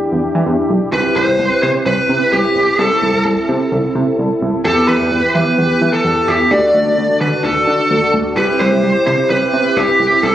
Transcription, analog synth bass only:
0.12 0.21 E2 medium
0.35 0.44 E3 loud
0.46 0.56 E2 loud
0.70 0.79 B1 medium
0.93 1.02 C2 loud
1.16 1.26 C2 loud
1.28 1.37 C2 medium
1.40 1.49 C2 loud
1.63 1.72 C3 medium
1.86 1.95 C2 loud
2.09 2.19 C3 loud
2.33 2.42 C2 loud
2.56 2.65 C2 medium
2.79 2.88 C2 loud
3.02 3.12 C2 loud
3.14 3.23 C2 medium
3.25 3.35 C2 medium
3.49 3.58 C3 medium
3.72 3.81 C2 loud
3.95 4.05 C3 medium
4.19 4.28 C2 loud
4.42 4.51 C2 medium
4.65 4.74 E2 loud
4.88 4.98 E2 loud
5.00 5.09 E2 medium
5.12 5.21 E2 medium
5.35 5.44 E3 loud
5.58 5.67 E2 loud
5.81 5.91 E3 medium
6.05 6.14 E2 loud
6.28 6.37 E2 medium
6.51 6.60 D2 loud
6.74 6.84 D2 loud
6.86 6.95 D2 medium
6.98 7.07 D2 loud
7.21 7.30 D3 medium
7.44 7.53 D2 loud
7.67 7.77 D3 loud
7.91 8.00 D2 loud
8.14 8.23 D2 loud
8.37 8.46 C2 loud
8.60 8.70 C2 loud
8.72 8.81 C2 medium
8.84 8.93 C2 loud
9.07 9.16 C3 medium
9.30 9.39 C2 loud
9.53 9.63 C3 loud
9.77 9.86 C2 loud
10.00 10.09 C2 medium
10.23 10.32 C2 loud

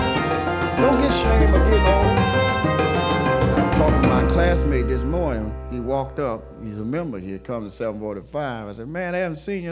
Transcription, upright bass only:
0.00 0.71 F2 loud
0.77 1.06 C2 loud
1.08 1.23 A#1 medium
1.23 1.96 C2 loud
2.01 2.45 G2 loud
2.47 3.20 F2 loud
3.25 3.54 C2 loud
3.56 3.71 A#1 medium
3.72 3.99 C2 loud
4.03 7.97 C2 loud

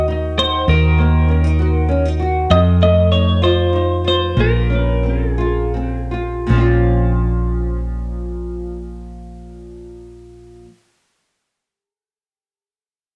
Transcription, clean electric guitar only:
0.39 0.67 C5 loud
0.69 1.86 A#4 loud
2.51 2.59 D#5 loud
2.83 3.11 D#5 loud
3.12 3.43 C#5 loud
3.44 4.07 C5 loud
4.08 4.40 C5 loud
4.40 5.30 A#4 medium
5.30 5.72 G#4 medium

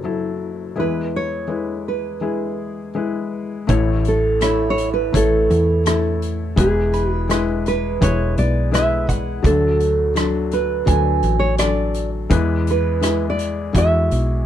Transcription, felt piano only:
0.00 0.73 F#1 soft
0.00 0.73 F#2 soft
0.00 0.04 F#3 medium
0.00 0.71 F#3 medium
0.00 0.05 E4 medium
0.00 0.05 A4 medium
0.05 0.71 E4 medium
0.05 0.71 A4 medium
0.76 3.65 E2 soft
0.76 3.65 E3 soft
0.76 1.43 G#3 medium
0.76 1.43 E4 soft
0.76 1.44 B4 medium
1.48 2.15 G#3 medium
1.48 2.16 E4 soft
1.48 2.16 B4 medium
2.21 2.89 G#3 medium
2.21 2.89 E4 soft
2.21 2.90 G#4 medium
2.95 3.63 G#3 medium
2.95 3.63 E4 medium
2.95 3.64 B4 medium
3.67 6.54 A1 medium
3.67 6.54 A2 medium
3.67 4.35 A3 medium
3.67 4.36 E4 medium
3.67 4.36 C#5 medium
4.41 5.08 A3 medium
4.41 5.09 E4 medium
4.41 5.09 C#5 medium
5.12 5.80 A3 medium
5.12 5.80 E4 medium
5.12 5.81 C#5 medium
5.85 6.52 A3 medium
5.85 6.52 E4 medium
5.85 6.53 A4 medium
6.56 9.40 E2 medium
6.56 9.40 E3 medium
6.56 7.23 G#3 medium
6.56 7.24 E4 medium
6.56 7.24 B4 medium
7.29 7.96 G#3 medium
7.29 7.97 E4 medium
7.29 7.97 B4 medium
8.01 8.67 G#3 medium
8.01 8.68 E4 medium
8.01 8.68 B4 medium
8.72 9.38 G#3 medium
8.72 9.39 E4 medium
8.72 9.39 B4 medium
9.43 12.27 D2 medium
9.43 12.27 D3 medium
9.43 10.09 F#3 medium
9.43 10.10 D4 medium
9.43 10.11 A4 medium
10.15 10.82 F#3 medium
10.15 10.82 D4 medium
10.15 10.82 A4 medium
10.86 11.53 F#3 medium
10.86 11.53 D4 medium
10.86 11.54 A4 medium
11.59 12.25 F#3 medium
11.59 12.26 D4 medium
11.59 12.27 A4 medium
12.30 14.46 E2 medium
12.30 14.46 E3 medium
12.30 12.97 G#3 medium
12.30 12.97 E4 medium
12.30 12.97 B4 medium
13.01 13.68 G#3 medium
13.01 13.69 E4 medium
13.01 13.69 G#4 medium
13.73 14.41 G#3 medium
13.73 14.41 E4 medium
13.73 14.42 F#4 medium

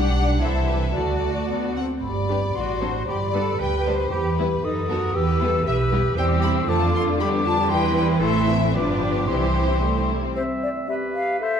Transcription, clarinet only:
2.03 2.57 G4 soft
2.55 3.07 F#4 soft
3.08 3.59 G4 soft
3.60 4.11 G4 soft
4.11 4.66 G4 soft
4.64 5.13 A4 soft
5.14 5.65 G4 soft
5.65 6.18 G4 soft
6.16 6.71 C5 soft
6.69 7.20 A4 soft
7.21 7.32 G4 soft
7.46 7.57 F4 soft
7.72 8.21 E4 soft
8.22 8.56 E4 soft
8.74 9.29 F4 soft
9.28 10.10 E4 soft
10.35 10.90 C4 soft
10.89 11.40 G4 soft
11.40 11.59 A4 soft

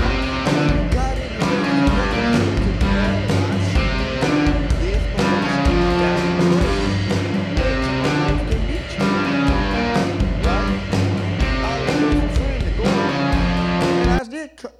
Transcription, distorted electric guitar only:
0.00 0.44 C3 medium
0.00 0.44 C4 medium
0.45 0.68 D3 medium
0.45 0.69 D4 medium
1.39 1.62 G2 loud
1.39 1.63 G3 loud
1.62 1.86 C#3 medium
1.62 1.86 C#4 medium
1.86 2.09 G2 medium
1.86 2.10 G3 loud
2.11 2.33 A#2 medium
2.11 2.34 A#3 loud
2.35 2.53 G2 medium
2.58 2.76 G2 medium
2.81 3.03 G2 loud
2.81 3.05 G3 loud
3.05 3.24 G2 medium
3.29 3.48 G2 medium
3.51 3.71 G2 medium
3.75 4.22 C3 loud
3.75 4.23 C4 loud
4.23 4.46 D3 medium
4.23 4.47 D4 medium
5.17 5.41 G2 medium
5.17 5.42 G3 loud
5.42 5.65 C#3 medium
5.42 5.66 C#4 loud
5.66 6.59 F2 medium
5.66 6.60 F3 medium
6.59 6.83 G2 loud
6.59 6.84 G3 loud
6.84 7.04 G2 medium
7.08 7.28 G2 medium
7.33 7.52 G2 medium
7.57 8.03 C3 medium
7.57 8.05 C4 loud
8.04 8.28 D3 medium
8.04 8.29 D4 loud
8.98 9.23 G2 medium
8.98 9.24 G3 loud
9.23 9.48 C#3 medium
9.23 9.48 C#4 medium
9.48 9.72 G2 medium
9.48 9.72 G3 loud
9.72 9.96 A#2 medium
9.72 9.97 A#3 medium
9.96 10.16 G2 medium
10.20 10.40 G2 medium
10.42 10.67 G2 medium
10.42 10.67 G3 loud
10.68 10.88 G2 medium
10.90 11.11 G2 medium
11.14 11.35 G2 medium
11.39 11.87 C3 medium
11.39 11.88 C4 loud
11.87 12.11 D3 medium
11.87 12.12 D4 loud
12.84 13.07 G2 medium
12.84 13.07 G3 loud
13.06 13.31 C#3 medium
13.06 13.31 C#4 medium
13.30 14.19 F2 medium
13.30 14.19 F3 loud

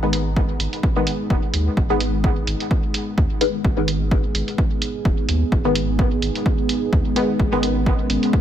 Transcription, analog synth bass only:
0.00 0.53 G#1 medium
0.60 0.68 G#1 medium
1.30 1.38 D#1 medium
1.54 1.69 D#2 loud
1.77 2.41 G#1 loud
2.47 2.55 G#1 medium
3.18 3.26 D#2 loud
3.65 4.28 G#1 loud
4.35 4.43 G#1 medium
5.05 5.13 D#1 medium
5.29 5.44 D#2 loud
5.52 6.16 G#1 loud
6.22 6.30 G#1 medium
6.93 7.01 D#2 medium
7.40 8.03 G#1 loud
8.10 8.18 G#1 medium

